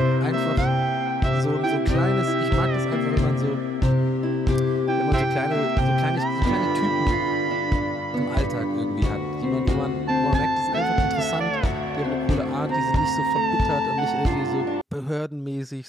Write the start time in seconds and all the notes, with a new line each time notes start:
Already playing: C3 E4 G4 C5
0.33 A#3 E5
0.57 C3 G5, kick
1.22 C3 G4 E5, kick
1.64 E4 G5
1.87 C3 G4 E5, kick
2.27 E4
2.51 C3, kick
2.74 D5
2.92 A#3
3.17 C3, kick
3.82 C3 G4, kick
4.23 E4
4.47 C3 G4, kick
4.87 E4 G5
5.12 C3 C5 E5 G5, kick
5.53 A#3 E5
5.77 C3 G5, kick
6.18 B5
6.42 G2 D3 B3 D4, kick
6.47 F4
6.85 D4
7.07 G2 F4, kick
7.51 D4
7.72 G2, kick
8.14 B3
8.37 G2, kick
9.02 D2 F#4, kick
9.43 C4
9.67 D2 F#4, kick
10.08 C4 A5
10.33 D2 A5, kick
10.73 A3 F#5
10.98 D2, kick
11.21 E5
11.41 D5
11.63 D2 F#4, kick
12.04 C4
12.29 D2 F#4, kick
12.69 C4 A#5
12.94 D2 A#5, kick
13.35 A3 A#5
13.46 A5
13.60 E2, kick
13.99 F#2 F#5
14.25 G2 F4, kick
14.67 D4